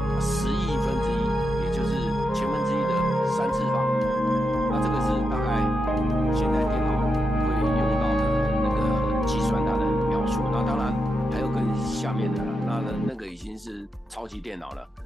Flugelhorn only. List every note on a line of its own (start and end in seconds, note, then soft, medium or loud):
0.00 0.70 G#4 medium
0.69 1.88 A#4 loud
1.88 2.30 A#4 medium
2.28 3.12 C5 loud
3.10 3.50 A#4 medium
3.49 4.72 C5 medium
4.70 5.13 G#4 loud
5.30 5.47 G4 medium
5.49 5.97 G#4 loud
6.26 6.68 A#4 medium
6.67 6.97 G#4 medium
6.98 7.06 A#4 medium
7.04 7.64 G#4 medium
7.62 8.64 C#5 loud
8.63 9.24 C5 medium
9.22 10.22 A#4 medium
10.20 10.41 G#4 medium
10.40 10.73 C5 medium
11.02 12.17 G4 medium